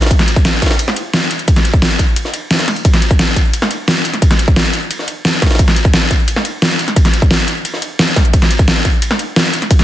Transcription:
0.02 snare, closed hi-hat, ride, shaker
0.06 snare, ride
0.11 kick, closed hi-hat, ride, shaker
0.19 snare, closed hi-hat, shaker
0.28 closed hi-hat, ride
0.36 kick, ride, shaker
0.45 snare, closed hi-hat, ride, shaker
0.53 shaker
0.62 kick, snare, closed hi-hat, ride
0.66 snare, ride
0.71 snare, ride, shaker
0.79 closed hi-hat, ride, shaker
0.88 snare
0.96 closed hi-hat, ride
1.14 snare, closed hi-hat, ride, shaker
1.22 ride, shaker
1.31 closed hi-hat, ride
1.39 closed hi-hat, shaker
1.48 kick, closed hi-hat, ride, shaker
1.56 snare, closed hi-hat, shaker
1.65 closed hi-hat, ride
1.74 kick, shaker
1.82 snare, closed hi-hat, ride, shaker
1.91 snare, closed hi-hat, shaker
1.99 kick, closed hi-hat, ride
2.08 shaker
2.16 closed hi-hat, ride, shaker
2.25 snare
2.34 closed hi-hat, ride
2.51 snare, closed hi-hat, ride, shaker
2.55 snare, ride
2.59 snare, ride, shaker
2.68 snare, closed hi-hat, open hi-hat
2.76 closed hi-hat, shaker
2.85 kick, closed hi-hat, ride, shaker
2.94 snare, closed hi-hat, shaker
3.02 closed hi-hat, ride
3.11 kick, ride, shaker
3.19 snare, closed hi-hat, ride, shaker
3.28 shaker
3.36 kick, closed hi-hat, ride
3.45 shaker
3.54 closed hi-hat, ride, shaker
3.62 snare
3.71 closed hi-hat, ride
3.88 snare, closed hi-hat, ride, shaker
3.96 ride, shaker
4.05 closed hi-hat, ride
4.13 snare, closed hi-hat, shaker
4.22 kick, closed hi-hat, ride, shaker
4.31 snare, closed hi-hat, shaker
4.39 closed hi-hat, ride
4.48 kick, shaker
4.56 snare, closed hi-hat, ride, shaker
4.65 snare, closed hi-hat, shaker
4.73 closed hi-hat, ride
4.82 shaker
4.91 closed hi-hat, ride, shaker
4.99 snare
5.08 closed hi-hat, ride
5.25 snare, closed hi-hat, ride, shaker
5.34 ride, shaker
5.42 kick, snare, closed hi-hat, ride
5.46 snare, ride
5.51 snare, closed hi-hat, ride, shaker
5.55 snare, ride
5.59 kick, closed hi-hat, ride, shaker
5.68 snare, closed hi-hat, shaker
5.76 closed hi-hat, ride
5.85 kick, ride, shaker
5.94 snare, closed hi-hat, ride, shaker
6.02 shaker
6.11 kick, closed hi-hat, ride
6.19 shaker
6.28 closed hi-hat, ride, shaker
6.36 snare
6.45 closed hi-hat, ride
6.62 snare, closed hi-hat, ride, shaker
6.71 ride, shaker
6.79 closed hi-hat, ride
6.88 snare, closed hi-hat, shaker
6.96 kick, closed hi-hat, ride, shaker
7.05 snare, closed hi-hat, shaker
7.14 closed hi-hat, ride
7.22 kick, shaker
7.31 snare, closed hi-hat, ride, shaker
7.39 snare, closed hi-hat, shaker
7.48 closed hi-hat, ride
7.56 shaker
7.65 closed hi-hat, ride, shaker
7.74 snare
7.82 closed hi-hat, ride
7.99 snare, closed hi-hat, ride, shaker
8.08 ride, shaker
8.16 kick, snare, closed hi-hat, ride
8.25 closed hi-hat, shaker
8.33 kick, closed hi-hat, ride, shaker
8.42 snare, closed hi-hat, shaker
8.51 closed hi-hat, ride
8.59 kick, ride, shaker
8.68 snare, closed hi-hat, ride, shaker
8.76 shaker
8.85 kick, closed hi-hat, ride
8.94 shaker
9.02 closed hi-hat, ride, shaker
9.11 snare
9.19 closed hi-hat, ride
9.36 snare, closed hi-hat, ride, shaker
9.45 ride, shaker
9.54 closed hi-hat, ride
9.62 snare, closed hi-hat, shaker
9.71 kick, closed hi-hat, ride, shaker
9.79 snare, closed hi-hat, shaker

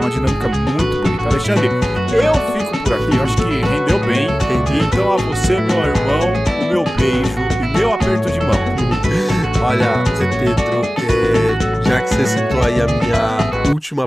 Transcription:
Already playing: G#4
0.01 B3 A4, snare, high conga, maracas
0.16 C#2 A3, maracas
0.27 G#1 G#4, kick, snare, high conga, low conga, low agogo, maracas
0.41 B3 F#4, snare, maracas
0.53 C#2 G#4, muted conga, maracas
0.67 C#4, snare, low agogo
0.79 A1 D3 A3 F#4 B4, kick, snare, muted conga, maracas
0.93 snare
1.04 A1 G#3 A4, snare, muted conga, low agogo, maracas
1.19 A1 D3 F#4, maracas
1.31 F#3 A3 A4, kick, snare, maracas
1.44 A2 E4, maracas
1.56 G#3 F#4 B4, snare, high conga, low agogo, maracas
1.60 F#3
1.70 B2, maracas
1.82 A1 G#4, kick, snare, low agogo, maracas
1.96 F#2 A3 F#4
2.08 A1 A3 B3 C#5, snare, maracas
2.22 A3 A4, maracas
2.34 F#4 D5, kick, snare, high conga, low agogo, maracas
2.38 A3
2.47 B3, maracas
2.59 G#4, muted conga, high conga, maracas
2.73 C#4 A4, snare, low agogo, maracas
2.85 D3 A3 F#4 B4, kick, muted conga, maracas
2.99 A1, snare
3.12 G#3 A4, snare, muted conga, low conga, low agogo, maracas
3.25 D3 F#4, maracas
3.37 F#3 A3 A4, kick, snare, maracas
3.51 E4, maracas
3.63 F#3 G#3 F#4 B4, snare, high conga, low agogo
3.77 maracas
3.89 A2 G#4, kick, snare, muted conga, high conga, low agogo, maracas
4.02 A3 F#4, maracas
4.15 A3 B3 C#5, maracas
4.28 C#2 A3 A4, maracas
4.40 A3 F#4 D5, kick, snare, high conga, low agogo, maracas
4.54 C#2 B3, maracas
4.66 G#4, muted conga, low conga, maracas
4.80 A1 C#4 A4, snare, low agogo, maracas
4.92 A1 B2 B3 F#4 B4, kick, maracas
5.17 A1 G#3 G#4, snare, muted conga, low agogo, maracas
5.32 A1 D3 F#4, maracas
5.44 E3 A3 A4, kick, snare, maracas
5.58 A2 E4
5.69 G#3 F#4 B4, muted steel-string acoustic guitar stroke, snare, high conga, low agogo, maracas
5.84 C#2, maracas
5.95 A1 G#4, kick, snare, low agogo, maracas
6.09 G#1 A3 F#4, maracas
6.21 A1 A3 B3 C#5, maracas
6.35 A3 G#4, maracas
6.46 E4 D5, kick, snare, high conga, low agogo, maracas
6.50 B3
6.61 B3, snare, maracas
6.72 muted conga, high conga
6.86 C#4 G#4, snare, low agogo, maracas
6.98 A1 C#3 A3 F#4 B4, kick, snare, muted conga, maracas
7.12 A1, snare
7.24 G#3, muted clean electric guitar stroke, snare, muted conga, low conga, low agogo, maracas
7.37 F#4
7.50 A3, kick, snare, maracas
7.63 E4
7.74 F#3 G#3 F#4 A4, snare, high conga, low agogo, maracas
7.90 maracas
8.00 A2 A3 G#4 C#5, kick, snare, muted conga, high conga, low agogo, maracas
8.15 A3, maracas
8.27 E1 B3, snare, maracas
8.41 A3 A4, maracas
8.52 F#1 F#4, kick, snare, high conga, low agogo, maracas
8.66 B3, maracas
8.78 G#1 G#4, muted conga, low conga, maracas
8.91 C#4 A4, snare, low agogo, maracas
9.03 A1 D3 A3 F#4 B4, kick, snare, muted conga, maracas
9.29 A1 G#3 A4, snare, low agogo, maracas
9.42 A1 D3 F#4, maracas
9.54 F#3 A3 A4, kick, snare, maracas
9.68 A2 E4, maracas
9.80 F#3 G#3 F#4 B4, snare, high conga, low agogo
9.94 B2, maracas
10.05 A1 G#4, kick, snare, low agogo, maracas
10.20 F#2 A3 F#4, maracas
10.31 A1 A3 B3 C#5, snare, maracas
10.46 A3 A4, maracas
10.57 A3 F#4 D5, kick, snare, high conga, low agogo, maracas
10.71 B3, snare, maracas
10.83 G#4, muted conga, high conga, maracas
10.96 C#4 A4, snare, low agogo, maracas
11.08 D3 A3 F#4 B4, kick, snare, muted conga, maracas
11.22 A1, snare
11.34 G#3 A4, snare, muted conga, low conga, low agogo, maracas
11.48 D3 F#4, maracas
11.60 F#3 A3 A4, kick, snare, maracas
11.73 muted clean electric guitar stroke, maracas
11.86 F#3 G#3 F#4 B4, snare, high conga, low agogo, maracas
12.00 maracas
12.11 A2 G#4, kick, snare, muted conga, high conga, low agogo, maracas
12.25 A3 F#4, maracas
12.36 A3 B3 C#5, maracas
12.50 C#2 A3 A4, maracas
12.56 C#4 E5
12.62 A3 D5, kick, snare, high conga, low agogo, maracas
12.76 C#2 B3, snare, maracas
12.88 G#4, muted conga, low conga, maracas
13.01 A1 C#4 A4, snare, low agogo, maracas
13.13 A1 B3 B4 E5, kick, muted conga, maracas
13.28 snare
13.38 A1 G#3 G#4, snare, low agogo, maracas
13.52 A1 G#3 F#4 B4, maracas
13.65 A3, kick, snare, maracas

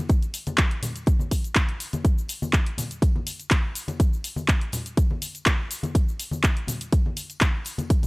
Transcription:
0.09 kick, closed hi-hat, tambourine, shaker
0.22 closed hi-hat, tambourine, shaker
0.34 open hi-hat, tambourine, shaker
0.46 closed hi-hat, tambourine, high conga, shaker
0.58 kick, clap, closed hi-hat, shaker
0.71 closed hi-hat, tambourine
0.83 open hi-hat, tambourine, high conga, low conga, shaker
0.95 closed hi-hat, tambourine, shaker
1.06 kick, closed hi-hat, tambourine, shaker
1.19 tambourine, high conga, shaker
1.31 kick, open hi-hat, tambourine, shaker
1.44 closed hi-hat, tambourine, shaker
1.55 kick, clap, closed hi-hat, tambourine, high conga, shaker
1.69 closed hi-hat, tambourine
1.80 open hi-hat, tambourine, shaker
1.93 closed hi-hat, tambourine, high conga, shaker
2.04 kick, closed hi-hat, tambourine, shaker
2.18 tambourine, shaker
2.28 open hi-hat, tambourine, shaker
2.42 tambourine, high conga, shaker
2.53 kick, clap, closed hi-hat, shaker
2.66 closed hi-hat, tambourine
2.78 open hi-hat, tambourine, high conga, low conga, shaker
2.90 closed hi-hat, tambourine, shaker
3.02 kick, closed hi-hat, tambourine, shaker
3.16 tambourine, high conga
3.27 open hi-hat, tambourine, shaker
3.39 closed hi-hat, tambourine, shaker
3.51 kick, clap, closed hi-hat, tambourine, high conga, shaker
3.64 tambourine
3.75 open hi-hat, tambourine, shaker
3.88 closed hi-hat, tambourine, high conga, shaker
4.00 kick, closed hi-hat, tambourine, shaker
4.13 tambourine, shaker
4.24 open hi-hat, tambourine, shaker
4.36 tambourine, high conga, shaker
4.48 kick, clap, closed hi-hat, shaker
4.61 closed hi-hat, tambourine
4.72 open hi-hat, tambourine, low conga, shaker
4.86 closed hi-hat, tambourine, shaker
4.97 kick, closed hi-hat, tambourine, shaker
5.09 tambourine, high conga
5.22 open hi-hat, tambourine, shaker
5.34 closed hi-hat, tambourine, shaker
5.46 kick, clap, closed hi-hat, tambourine, high conga, shaker
5.59 tambourine
5.71 open hi-hat, tambourine, shaker
5.83 closed hi-hat, tambourine, high conga, shaker
5.95 kick, closed hi-hat, tambourine, shaker
6.08 tambourine, shaker
6.20 open hi-hat, tambourine, shaker
6.31 tambourine, high conga, shaker
6.43 kick, clap, closed hi-hat, shaker
6.56 closed hi-hat, tambourine
6.67 open hi-hat, tambourine, high conga, low conga, shaker
6.81 closed hi-hat, tambourine, shaker
6.92 kick, closed hi-hat, tambourine, shaker
7.05 tambourine, high conga
7.17 open hi-hat, tambourine, shaker
7.30 closed hi-hat, tambourine, shaker
7.41 kick, clap, closed hi-hat, tambourine, high conga, shaker
7.55 tambourine
7.65 open hi-hat, tambourine, shaker
7.78 closed hi-hat, tambourine, high conga, shaker
7.90 kick, closed hi-hat, tambourine, shaker
8.02 closed hi-hat, tambourine, low conga

